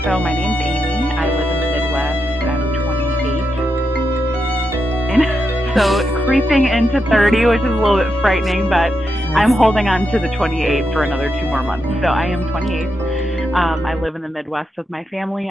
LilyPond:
<<
  \new Staff \with { instrumentName = "Violin" } { \time 6/8 \key b \minor \tempo 4. = 51 fis''4. e''4. | d''4. c''4 fis''8 | e''4. d''4. | cis''2~ cis''8 g''8 |
fis''4. e''4. | d''4. c''4 r8 | }
  \new Staff \with { instrumentName = "Marimba" } { \time 6/8 \key b \minor b'16 fis''16 b''16 d''16 b'16 b''16 d''16 b''16 b'16 b''16 fis''16 r16 | c'16 g'16 c''16 e'16 c'16 c''16 e'16 c''16 c'16 c''16 g'16 r16 | b'16 fis''16 b''16 d''16 b'16 b''16 d''16 b''16 b'16 b''16 fis''16 r16 | cis'16 g'16 cis''16 e'16 cis'16 cis''16 e'16 cis''16 cis'16 cis''16 g'16 r16 |
b'16 fis''16 b''16 d''16 b'16 b''16 d''16 b''16 b'16 b''16 fis''16 r16 | c'16 g'16 c''16 e'16 c'16 c''16 e'16 c''16 c'16 c''16 g'16 r16 | }
  \new Staff \with { instrumentName = "Grand piano" } { \time 6/8 \key b \minor b,,4. <d' fis' b'>4. | b,,4. <e' g' c''>4. | b,,4. <d' fis' b'>4. | b,,4. <e' g' cis''>4. |
b,,4. <d' fis' b'>4. | b,,4. <e' g' c''>4. | }
  \new Staff \with { instrumentName = "Viola" } { \time 6/8 \key b \minor d'2. | e'2. | fis'2. | e'2~ e'8. r16 |
d16 fis16 b16 d'16 b16 fis16 d16 fis16 b16 d'16 b16 fis16 | e16 g16 c'16 e'16 c'16 g16 e16 g16 c'16 e'16 c'16 g16 | }
  \new Staff \with { instrumentName = "Sub bass" } { \clef bass \time 6/8 \key b \minor b,,2.~ | b,,2. | b,,2.~ | b,,2. |
b,,2.~ | b,,2. | }
>>